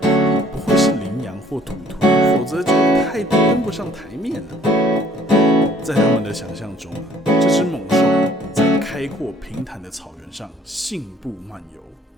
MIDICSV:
0, 0, Header, 1, 2, 480
1, 0, Start_track
1, 0, Key_signature, 2, "major"
1, 0, Tempo, 654308
1, 38, Time_signature, 4, 2, 24, 8
1, 7054, End_track
2, 0, Start_track
2, 0, Title_t, "Steel-string acoustic guitar"
2, 0, Program_c, 0, 25
2, 18, Note_on_c, 0, 50, 78
2, 25, Note_on_c, 0, 54, 77
2, 26, Note_on_c, 0, 57, 76
2, 30, Note_on_c, 0, 61, 69
2, 34, Note_on_c, 0, 66, 79
2, 254, Note_off_c, 0, 50, 0
2, 263, Note_on_c, 0, 50, 60
2, 272, Note_off_c, 0, 54, 0
2, 272, Note_off_c, 0, 57, 0
2, 274, Note_off_c, 0, 61, 0
2, 276, Note_off_c, 0, 66, 0
2, 289, Note_on_c, 0, 54, 68
2, 385, Note_off_c, 0, 50, 0
2, 394, Note_on_c, 0, 50, 48
2, 410, Note_off_c, 0, 54, 0
2, 419, Note_on_c, 0, 54, 53
2, 487, Note_off_c, 0, 50, 0
2, 493, Note_off_c, 0, 54, 0
2, 495, Note_on_c, 0, 50, 71
2, 501, Note_on_c, 0, 54, 71
2, 506, Note_on_c, 0, 57, 75
2, 512, Note_on_c, 0, 61, 86
2, 513, Note_on_c, 0, 66, 76
2, 625, Note_off_c, 0, 50, 0
2, 634, Note_on_c, 0, 50, 41
2, 642, Note_off_c, 0, 54, 0
2, 644, Note_off_c, 0, 57, 0
2, 647, Note_off_c, 0, 61, 0
2, 647, Note_off_c, 0, 66, 0
2, 733, Note_off_c, 0, 50, 0
2, 742, Note_on_c, 0, 50, 50
2, 770, Note_on_c, 0, 54, 70
2, 868, Note_off_c, 0, 50, 0
2, 877, Note_on_c, 0, 50, 44
2, 892, Note_off_c, 0, 54, 0
2, 901, Note_on_c, 0, 54, 50
2, 1070, Note_off_c, 0, 50, 0
2, 1083, Note_off_c, 0, 54, 0
2, 1222, Note_on_c, 0, 50, 55
2, 1248, Note_on_c, 0, 54, 72
2, 1354, Note_off_c, 0, 50, 0
2, 1363, Note_on_c, 0, 50, 50
2, 1375, Note_off_c, 0, 54, 0
2, 1389, Note_on_c, 0, 54, 50
2, 1466, Note_off_c, 0, 50, 0
2, 1473, Note_off_c, 0, 54, 0
2, 1474, Note_on_c, 0, 50, 72
2, 1480, Note_on_c, 0, 57, 74
2, 1481, Note_on_c, 0, 54, 69
2, 1487, Note_on_c, 0, 61, 76
2, 1491, Note_on_c, 0, 66, 88
2, 1698, Note_off_c, 0, 50, 0
2, 1719, Note_off_c, 0, 54, 0
2, 1719, Note_off_c, 0, 57, 0
2, 1722, Note_off_c, 0, 61, 0
2, 1724, Note_off_c, 0, 66, 0
2, 1730, Note_on_c, 0, 54, 61
2, 1837, Note_on_c, 0, 50, 46
2, 1856, Note_off_c, 0, 54, 0
2, 1864, Note_on_c, 0, 54, 47
2, 1947, Note_off_c, 0, 50, 0
2, 1950, Note_on_c, 0, 49, 72
2, 1954, Note_off_c, 0, 54, 0
2, 1957, Note_on_c, 0, 52, 83
2, 1961, Note_on_c, 0, 57, 83
2, 1964, Note_on_c, 0, 61, 83
2, 1966, Note_on_c, 0, 66, 88
2, 2180, Note_off_c, 0, 49, 0
2, 2189, Note_on_c, 0, 49, 62
2, 2197, Note_off_c, 0, 52, 0
2, 2199, Note_off_c, 0, 57, 0
2, 2201, Note_off_c, 0, 61, 0
2, 2202, Note_off_c, 0, 66, 0
2, 2211, Note_on_c, 0, 52, 55
2, 2307, Note_off_c, 0, 49, 0
2, 2316, Note_on_c, 0, 49, 53
2, 2333, Note_off_c, 0, 52, 0
2, 2342, Note_on_c, 0, 52, 60
2, 2416, Note_off_c, 0, 49, 0
2, 2424, Note_off_c, 0, 52, 0
2, 2425, Note_on_c, 0, 49, 76
2, 2433, Note_on_c, 0, 52, 82
2, 2434, Note_on_c, 0, 57, 88
2, 2440, Note_on_c, 0, 61, 92
2, 2443, Note_on_c, 0, 66, 78
2, 2551, Note_off_c, 0, 49, 0
2, 2560, Note_on_c, 0, 49, 44
2, 2567, Note_off_c, 0, 52, 0
2, 2568, Note_off_c, 0, 57, 0
2, 2571, Note_off_c, 0, 61, 0
2, 2572, Note_off_c, 0, 66, 0
2, 2586, Note_on_c, 0, 52, 49
2, 2662, Note_off_c, 0, 49, 0
2, 2671, Note_on_c, 0, 49, 53
2, 2686, Note_off_c, 0, 52, 0
2, 2697, Note_on_c, 0, 52, 61
2, 2798, Note_off_c, 0, 49, 0
2, 2807, Note_on_c, 0, 49, 43
2, 2819, Note_off_c, 0, 52, 0
2, 2832, Note_on_c, 0, 52, 50
2, 2996, Note_off_c, 0, 49, 0
2, 3008, Note_off_c, 0, 52, 0
2, 3162, Note_on_c, 0, 49, 57
2, 3188, Note_on_c, 0, 52, 69
2, 3289, Note_off_c, 0, 49, 0
2, 3297, Note_on_c, 0, 49, 47
2, 3305, Note_off_c, 0, 52, 0
2, 3319, Note_on_c, 0, 52, 51
2, 3392, Note_off_c, 0, 49, 0
2, 3399, Note_off_c, 0, 52, 0
2, 3401, Note_on_c, 0, 49, 68
2, 3408, Note_on_c, 0, 52, 68
2, 3408, Note_on_c, 0, 57, 76
2, 3414, Note_on_c, 0, 61, 80
2, 3418, Note_on_c, 0, 66, 74
2, 3632, Note_off_c, 0, 49, 0
2, 3641, Note_on_c, 0, 49, 51
2, 3643, Note_off_c, 0, 52, 0
2, 3643, Note_off_c, 0, 57, 0
2, 3646, Note_off_c, 0, 61, 0
2, 3648, Note_off_c, 0, 66, 0
2, 3765, Note_off_c, 0, 49, 0
2, 3774, Note_on_c, 0, 49, 41
2, 3800, Note_on_c, 0, 52, 51
2, 3872, Note_off_c, 0, 49, 0
2, 3880, Note_off_c, 0, 52, 0
2, 3881, Note_on_c, 0, 49, 74
2, 3889, Note_on_c, 0, 52, 81
2, 3892, Note_on_c, 0, 57, 79
2, 3896, Note_on_c, 0, 61, 78
2, 3899, Note_on_c, 0, 66, 84
2, 4111, Note_off_c, 0, 49, 0
2, 4120, Note_on_c, 0, 49, 58
2, 4124, Note_off_c, 0, 52, 0
2, 4125, Note_off_c, 0, 57, 0
2, 4127, Note_off_c, 0, 61, 0
2, 4129, Note_off_c, 0, 66, 0
2, 4148, Note_on_c, 0, 52, 56
2, 4240, Note_off_c, 0, 49, 0
2, 4249, Note_on_c, 0, 49, 46
2, 4263, Note_off_c, 0, 52, 0
2, 4271, Note_on_c, 0, 52, 58
2, 4355, Note_off_c, 0, 49, 0
2, 4361, Note_off_c, 0, 52, 0
2, 4364, Note_on_c, 0, 49, 75
2, 4370, Note_on_c, 0, 52, 73
2, 4373, Note_on_c, 0, 57, 73
2, 4376, Note_on_c, 0, 61, 83
2, 4380, Note_on_c, 0, 66, 77
2, 4481, Note_off_c, 0, 49, 0
2, 4490, Note_on_c, 0, 49, 42
2, 4496, Note_off_c, 0, 52, 0
2, 4498, Note_off_c, 0, 57, 0
2, 4500, Note_off_c, 0, 61, 0
2, 4502, Note_off_c, 0, 66, 0
2, 4516, Note_on_c, 0, 52, 50
2, 4582, Note_off_c, 0, 49, 0
2, 4590, Note_on_c, 0, 49, 54
2, 4611, Note_off_c, 0, 52, 0
2, 4619, Note_on_c, 0, 52, 61
2, 4724, Note_off_c, 0, 49, 0
2, 4733, Note_on_c, 0, 49, 40
2, 4741, Note_off_c, 0, 52, 0
2, 4757, Note_on_c, 0, 52, 51
2, 4919, Note_off_c, 0, 49, 0
2, 4931, Note_off_c, 0, 52, 0
2, 5076, Note_on_c, 0, 49, 59
2, 5100, Note_on_c, 0, 52, 73
2, 5202, Note_off_c, 0, 49, 0
2, 5211, Note_on_c, 0, 49, 45
2, 5222, Note_off_c, 0, 52, 0
2, 5238, Note_on_c, 0, 52, 46
2, 5314, Note_off_c, 0, 49, 0
2, 5316, Note_off_c, 0, 52, 0
2, 5323, Note_on_c, 0, 49, 71
2, 5325, Note_on_c, 0, 52, 75
2, 5330, Note_on_c, 0, 57, 69
2, 5336, Note_on_c, 0, 61, 77
2, 5340, Note_on_c, 0, 66, 76
2, 5556, Note_off_c, 0, 49, 0
2, 5559, Note_on_c, 0, 50, 50
2, 5562, Note_off_c, 0, 52, 0
2, 5565, Note_off_c, 0, 57, 0
2, 5568, Note_off_c, 0, 61, 0
2, 5570, Note_off_c, 0, 66, 0
2, 5585, Note_on_c, 0, 54, 59
2, 5756, Note_off_c, 0, 50, 0
2, 5769, Note_off_c, 0, 54, 0
2, 5791, Note_on_c, 0, 50, 82
2, 5799, Note_on_c, 0, 54, 81
2, 5801, Note_on_c, 0, 57, 78
2, 5807, Note_on_c, 0, 61, 87
2, 5808, Note_on_c, 0, 66, 73
2, 6026, Note_off_c, 0, 50, 0
2, 6035, Note_on_c, 0, 50, 58
2, 6040, Note_off_c, 0, 54, 0
2, 6041, Note_off_c, 0, 57, 0
2, 6043, Note_off_c, 0, 61, 0
2, 6044, Note_off_c, 0, 66, 0
2, 6060, Note_on_c, 0, 54, 68
2, 6156, Note_off_c, 0, 50, 0
2, 6165, Note_on_c, 0, 50, 51
2, 6182, Note_off_c, 0, 54, 0
2, 6191, Note_on_c, 0, 54, 49
2, 6273, Note_off_c, 0, 50, 0
2, 6278, Note_off_c, 0, 54, 0
2, 6281, Note_on_c, 0, 50, 69
2, 6287, Note_on_c, 0, 54, 84
2, 6289, Note_on_c, 0, 57, 84
2, 6294, Note_on_c, 0, 61, 83
2, 6300, Note_on_c, 0, 66, 83
2, 6406, Note_off_c, 0, 50, 0
2, 6415, Note_on_c, 0, 50, 44
2, 6416, Note_off_c, 0, 54, 0
2, 6417, Note_off_c, 0, 57, 0
2, 6419, Note_off_c, 0, 61, 0
2, 6422, Note_off_c, 0, 66, 0
2, 6438, Note_on_c, 0, 54, 54
2, 6514, Note_off_c, 0, 50, 0
2, 6523, Note_on_c, 0, 50, 57
2, 6533, Note_off_c, 0, 54, 0
2, 6549, Note_on_c, 0, 54, 59
2, 6650, Note_off_c, 0, 50, 0
2, 6659, Note_on_c, 0, 50, 38
2, 6667, Note_off_c, 0, 54, 0
2, 6684, Note_on_c, 0, 54, 45
2, 6843, Note_off_c, 0, 50, 0
2, 6856, Note_off_c, 0, 54, 0
2, 6996, Note_on_c, 0, 50, 61
2, 7022, Note_on_c, 0, 54, 62
2, 7054, Note_off_c, 0, 50, 0
2, 7054, Note_off_c, 0, 54, 0
2, 7054, End_track
0, 0, End_of_file